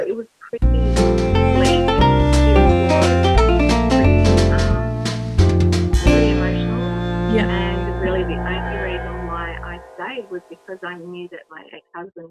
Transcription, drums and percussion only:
0.62 brush sweep, kick
0.96 snare, hi-hat pedal
1.18 snare
1.29 brush sweep, kick
1.65 snare, hi-hat pedal
1.98 brush sweep, kick
2.20 kick
2.33 snare, hi-hat pedal
2.67 brush sweep, kick
2.89 snare
3.01 snare, hi-hat pedal
3.23 snare
3.35 brush sweep, kick
3.69 snare, hi-hat pedal
3.90 snare
4.02 brush sweep, kick
4.24 snare
4.37 snare, hi-hat pedal
4.58 snare
4.70 brush sweep, kick
5.05 snare, hi-hat pedal
5.38 snare
5.49 floor tom
5.60 floor tom
5.72 snare, hi-hat pedal
5.93 kick, crash
6.06 kick, crash
6.27 cymbal swell

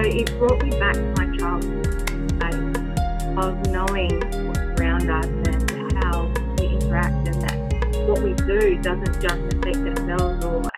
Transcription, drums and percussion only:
0.04 closed hi-hat
0.11 closed hi-hat
0.19 closed hi-hat
0.27 finger snap, closed hi-hat
0.49 kick
0.60 cross-stick
0.71 closed hi-hat
0.94 closed hi-hat
1.16 kick, closed hi-hat
1.39 closed hi-hat
1.62 closed hi-hat
1.84 kick, closed hi-hat
1.92 closed hi-hat
1.99 closed hi-hat
2.07 finger snap, closed hi-hat
2.29 kick
2.41 cross-stick
2.52 closed hi-hat
2.74 cross-stick, closed hi-hat
2.97 kick, closed hi-hat
3.20 closed hi-hat
3.42 closed hi-hat
3.65 kick, open hi-hat
3.88 finger snap, closed hi-hat
4.10 kick
4.21 cross-stick
4.32 closed hi-hat
4.55 kick, closed hi-hat
4.77 kick, closed hi-hat
5.00 closed hi-hat
5.23 closed hi-hat
5.45 kick, closed hi-hat
5.53 closed hi-hat
5.60 closed hi-hat
5.68 finger snap, closed hi-hat
5.90 kick
6.02 cross-stick
6.13 closed hi-hat
6.35 cross-stick, closed hi-hat
6.58 kick, closed hi-hat
6.81 closed hi-hat
7.03 closed hi-hat
7.26 closed hi-hat
7.33 closed hi-hat
7.41 closed hi-hat
7.48 finger snap, closed hi-hat
7.71 kick
7.82 cross-stick
7.93 closed hi-hat
8.16 closed hi-hat
8.38 kick, closed hi-hat
8.61 closed hi-hat
8.83 closed hi-hat
9.06 kick, closed hi-hat
9.13 closed hi-hat
9.21 closed hi-hat
9.29 finger snap, closed hi-hat
9.51 kick
9.63 cross-stick
9.74 closed hi-hat
9.96 cross-stick, closed hi-hat
10.19 kick, closed hi-hat
10.41 closed hi-hat
10.64 closed hi-hat

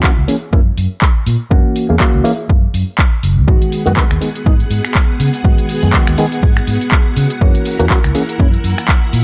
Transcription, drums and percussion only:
0.03 kick, clap
0.28 open hi-hat
0.53 kick
0.78 open hi-hat
1.02 kick, clap
1.27 open hi-hat
1.51 kick
1.76 open hi-hat
2.00 kick, clap
2.25 open hi-hat
2.49 kick
2.74 open hi-hat
2.99 kick, clap
3.23 open hi-hat
3.48 kick
3.62 closed hi-hat
3.72 open hi-hat
3.86 closed hi-hat
3.97 kick, clap
4.11 finger snap, closed hi-hat
4.22 open hi-hat
4.36 closed hi-hat
4.46 kick
4.60 closed hi-hat
4.71 open hi-hat
4.85 finger snap, closed hi-hat
4.95 kick, clap
5.20 open hi-hat
5.34 closed hi-hat
5.45 kick
5.58 closed hi-hat
5.69 open hi-hat
5.83 closed hi-hat
5.93 kick, clap
6.07 finger snap, closed hi-hat
6.18 open hi-hat
6.32 closed hi-hat
6.43 kick
6.57 finger snap, closed hi-hat
6.67 open hi-hat
6.81 closed hi-hat
6.92 kick, clap
7.17 open hi-hat
7.30 closed hi-hat
7.41 kick
7.55 closed hi-hat
7.66 open hi-hat
7.80 closed hi-hat
7.90 kick, clap
8.04 finger snap, closed hi-hat
8.15 open hi-hat
8.29 closed hi-hat
8.40 kick
8.54 closed hi-hat
8.64 open hi-hat
8.78 finger snap, closed hi-hat
8.88 kick, clap
9.13 open hi-hat

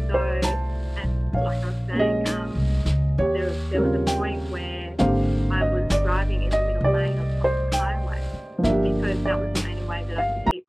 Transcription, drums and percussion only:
0.42 brush sweep, snare, hi-hat pedal
1.34 brush sweep
2.26 brush sweep, snare, hi-hat pedal
2.86 snare
3.16 brush sweep
4.07 brush sweep, snare, hi-hat pedal
4.99 brush sweep, snare
5.90 brush sweep, snare, hi-hat pedal
6.51 snare
6.81 brush sweep
7.72 brush sweep, snare, hi-hat pedal
8.64 brush sweep, snare
9.55 brush sweep, snare, hi-hat pedal
10.47 brush sweep

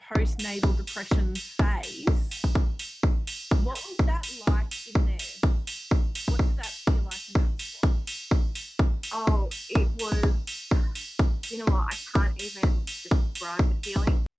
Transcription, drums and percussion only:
0.15 kick
0.39 open hi-hat
0.63 kick
0.87 open hi-hat
1.11 kick
1.35 open hi-hat
1.59 kick
1.83 open hi-hat
2.07 kick
2.31 open hi-hat
2.44 kick
2.55 kick
2.79 open hi-hat
3.03 kick
3.27 open hi-hat
3.51 kick
3.75 open hi-hat
3.99 kick
4.23 open hi-hat
4.47 kick
4.71 open hi-hat
4.95 kick
5.19 open hi-hat
5.43 kick
5.67 open hi-hat
5.91 kick
6.15 open hi-hat
6.28 kick
6.39 kick
6.63 open hi-hat
6.87 kick
7.11 open hi-hat
7.35 kick
7.59 open hi-hat
7.83 kick
8.07 open hi-hat
8.31 kick
8.55 open hi-hat
8.79 kick
9.03 open hi-hat
9.27 kick
9.51 open hi-hat
9.75 kick
9.99 open hi-hat
10.12 kick
10.23 kick
10.47 open hi-hat
10.71 kick
10.95 open hi-hat
11.19 kick
11.43 open hi-hat
11.67 kick
11.91 open hi-hat
12.15 kick
12.39 open hi-hat
12.63 kick
12.87 open hi-hat
13.11 kick
13.35 open hi-hat
13.59 kick
13.83 open hi-hat
13.96 kick
14.07 kick

